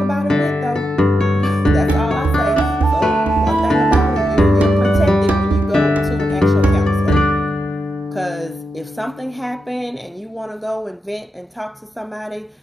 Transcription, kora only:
0.00 0.97 G2 medium
0.00 0.35 G3 medium
0.00 1.25 G4 medium
0.00 0.26 D5 medium
0.00 0.35 F#5 medium
0.30 1.64 D3 medium
0.30 1.33 E5 medium
0.76 1.88 A4 medium
0.98 1.71 G2 medium
1.20 2.10 C#5 medium
1.43 2.17 D5 medium
1.65 3.69 D3 medium
1.88 3.20 A4 medium
2.11 3.25 C#5 medium
2.34 2.56 D4 medium
2.56 4.24 D4 medium
3.02 5.02 A3 medium
3.02 4.25 B4 medium
3.47 5.03 E4 medium
3.70 4.43 D3 medium
3.92 4.91 G4 medium
4.16 5.48 A4 medium
4.38 6.40 G2 medium
4.62 5.73 D5 medium
4.85 5.81 F#5 medium
5.07 5.79 G3 medium
5.29 6.70 G4 medium
5.74 7.07 D3 medium
5.74 6.77 E5 medium
6.20 7.51 A4 medium
6.42 7.15 G2 medium
6.63 7.78 C#5 medium
6.86 7.16 D5 medium
7.08 10.41 D3 medium
7.12 10.45 D4 medium
7.12 10.49 D5 medium

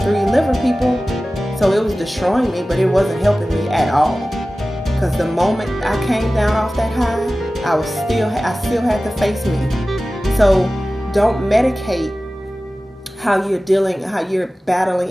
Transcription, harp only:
0.00 1.08 A#4 medium
0.00 0.61 D5 medium
0.00 0.26 F5 medium
0.00 0.14 G5 medium
0.14 0.36 G5 loud
0.26 0.46 F5 medium
0.37 1.92 G5 medium
0.47 2.13 F5 medium
0.55 0.75 D#5 medium
0.69 0.88 D5 medium
0.82 1.43 D#5 loud
0.98 2.92 G4 medium
1.09 2.58 A#4 medium
1.24 1.43 C#5 medium
1.37 2.17 D5 medium
2.17 3.50 D5 medium
2.44 2.50 C5 medium
2.58 3.14 A#4 medium
2.86 4.26 G#4 medium
3.14 5.26 A#4 medium
3.50 4.65 D5 medium
3.67 5.33 F5 medium
4.20 5.76 G5 loud
4.59 4.93 D#5 medium
4.87 5.13 D5 medium
5.14 6.99 D5 medium
6.49 6.69 C5 medium
6.63 7.46 B4 medium
6.90 7.21 A4 medium
7.15 9.42 G#4 medium
7.40 9.07 A#4 medium
7.81 8.65 D5 medium
7.96 9.63 F5 medium
8.65 10.50 D5 loud
8.92 9.34 C5 medium
9.08 11.20 A#4 medium
9.35 11.32 C5 medium

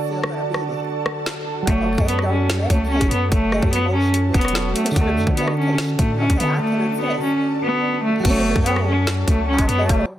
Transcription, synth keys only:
0.00 1.61 D3 medium
0.00 1.63 D4 medium
0.00 1.64 F#4 medium
0.00 1.66 A4 medium
1.62 4.49 F#3 medium
1.62 4.50 F#4 medium
1.69 4.52 A4 medium
1.69 4.54 C#5 medium
4.53 4.95 F#3 medium
4.53 4.96 F#4 soft
4.53 4.97 A4 soft
4.58 4.97 C#5 medium
4.91 8.18 D3 medium
4.91 8.20 D4 medium
4.98 8.22 F#4 medium
4.98 8.23 A4 medium
8.20 10.06 F#3 medium
8.20 10.06 F#4 medium
8.27 10.06 A4 medium
8.27 10.06 C#5 medium

